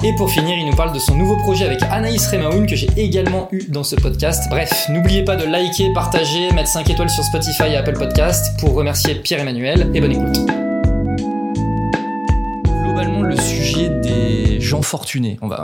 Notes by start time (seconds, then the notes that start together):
0.00 A1 A5
0.37 cross-stick, closed hi-hat
0.71 kick, closed hi-hat, shaker
1.09 G#1 G#5, kick, closed hi-hat
1.46 shaker
1.66 F#5
1.80 A1 E5, cross-stick, closed hi-hat
2.03 D5
2.17 B1 D#5, shaker
2.51 G#1, closed hi-hat
2.88 F#1, kick, closed hi-hat, shaker
3.26 cross-stick, closed hi-hat
3.60 closed hi-hat, shaker
3.97 C#2, kick, closed hi-hat
4.35 F#5, shaker
4.70 E5, cross-stick, closed hi-hat
5.06 F#1, kick, shaker
5.28 F#5
5.40 closed hi-hat
5.44 G#5
5.77 A1 A5, closed hi-hat, shaker
6.15 cross-stick, closed hi-hat
6.49 kick, closed hi-hat, shaker
6.86 G#1 G#5, kick, closed hi-hat
7.24 shaker
7.45 F#5
7.58 A1 E5, cross-stick, closed hi-hat
7.82 D5
7.95 B1 D#5, shaker
8.16 kick
8.29 G#1, closed hi-hat
8.66 F#1, kick, closed hi-hat, shaker
9.04 cross-stick, closed hi-hat
9.38 closed hi-hat, shaker
9.74 C#2 G#3 C#4 D#4 E4 B4, kick, closed hi-hat
9.95 G#3 C#4 D#4 E4
9.99 B4
10.13 F#5, shaker
10.31 G#3 B3 C#4 E4 B4
10.47 E5, cross-stick, closed hi-hat
10.84 F#1 G#3 A3 C#4 E4 B4, kick, shaker
11.06 F#5
11.18 G#5, closed hi-hat
11.55 A1 A5, closed hi-hat, shaker
11.93 cross-stick, closed hi-hat
12.28 kick, closed hi-hat, shaker
12.64 G#1 G#3 D#4 E4 F#4 G#5, kick, closed hi-hat
12.68 B4
12.84 G#3 D#4 E4 F#4 B4
13.02 shaker
13.20 G#3 D#4 E4 F#4 F#5
13.24 C#5
13.36 A1 A3 C4 E4 G4 B4 E5, cross-stick, closed hi-hat
13.58 D5
13.73 B1 D#5, shaker
14.08 G#1 G#3 B3 D#4 F#4, closed hi-hat
14.12 B4
14.45 F#1, kick, closed hi-hat, shaker